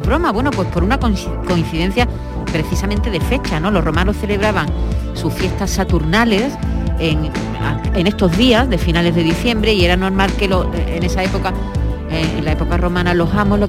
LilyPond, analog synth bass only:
\new Staff \with { instrumentName = "Analog synth bass" } { \clef bass \time 4/4 \key d \dorian \tempo 4 = 123 a,,8 r16 a,,16 a,,8 a,,8. r16 a,,8 a,,8 a,,8 | a,,8 r16 a,,16 a,,8 a,,8. r16 a,,8 a,,8 a,,8 | a,,8 r16 a,,16 a,,8 a,,8. r16 a,,8 a,,8 a,,8 | a,,8 r16 a,,16 a,,8 a,,8. r16 a,,8 a,,8 a,,8 |
a,,8 r16 a,,16 a,,8 a,,8. r16 a,,8 a,,8 a,,8 | a,,8 r16 a,,16 a,,8 a,,8. r16 a,,8 a,,8 a,,8 | a,,8 r16 a,,16 a,,8 a,,8 g,,8 g,,8 g,,8 g,,8 | }